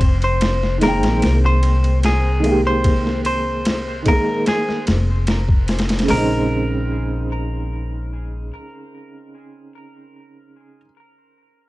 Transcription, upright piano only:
0.78 D#3 G#3
0.84 A#3 G5
2.40 D#3 G#3
2.46 A#3 G4
4.02 D#3 G#3
4.09 A#3 G#4
6.03 C#3
6.08 G#3
6.13 C4
6.17 D#4

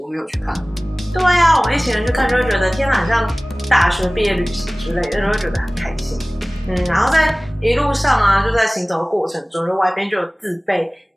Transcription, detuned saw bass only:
0.34 G#1
1.64 A#1
2.08 G#1
3.29 C#2
3.81 D#1
5.12 D#1
5.55 D#1
6.77 G1
6.86 C#2
7.07 G1
7.29 G#1

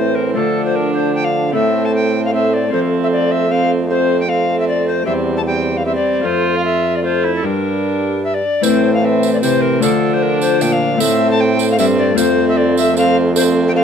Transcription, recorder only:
Already playing: C5
0.15 A#4
0.34 A4
0.65 C5
0.75 A#4
0.94 C5
1.15 G5
1.24 F5
1.54 E5
1.85 A5
1.95 G5
2.25 F5
2.34 E5
2.53 D5
2.73 C5
3.03 E5
3.12 D5
3.31 E5
3.51 F5
3.90 C5
4.20 G5
4.29 F5
4.59 E5
4.67 D5
4.87 C5
5.06 E5
5.37 A5
5.46 G5
5.77 F5
5.85 E5
5.95 D5
6.25 C5
6.56 F5
6.65 E5
6.95 D5
7.04 C5
7.35 A4
7.43 A#4
8.24 E5
8.34 D5
8.63 C5
8.94 F5
9.02 E5 F5
9.33 D5
9.41 C5
9.61 A#4
9.82 A4
10.13 C5
10.22 A#4
10.42 C5
10.61 G5
10.72 F5
11.00 E5
11.31 A5
11.40 G5
11.70 F5
11.79 E5
11.98 D5
12.17 C5
12.48 E5
12.57 D5
12.77 E5
12.97 F5
13.36 C5
13.68 G5
13.75 F5

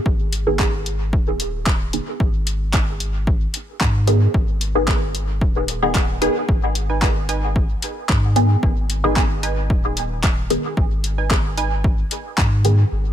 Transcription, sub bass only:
0.06 G#1
1.13 D#1
2.20 G#1
3.81 G#2
4.34 G#1
5.41 D#1
6.49 G#1
8.09 G#2
8.63 G#1
9.70 D#1
10.77 G#1
12.38 G#2
12.91 G#1

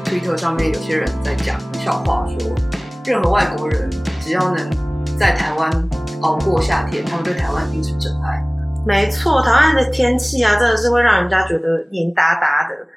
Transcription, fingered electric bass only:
0.58 A1
1.06 C2
2.06 D2
3.24 C2
3.72 D2
4.73 D2
5.92 C2
6.40 D2
7.39 D2

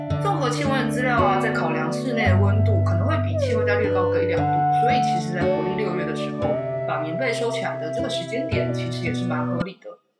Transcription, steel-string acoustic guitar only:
Already playing: D4
0.10 D3
0.65 A3
1.17 A3 B3 F#4
2.25 G2
3.84 D4
4.37 D3
4.90 A3
5.41 A3 D4 F#4
6.42 C3
7.99 E4
8.52 B2
9.06 B3

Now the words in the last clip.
综合气温的资料啊，在考量室内的温度，可能会比气温再略高个一两度。所以，其实，在国历六月的时候，把棉被收起来的这个时间点，其实也是蛮合理的。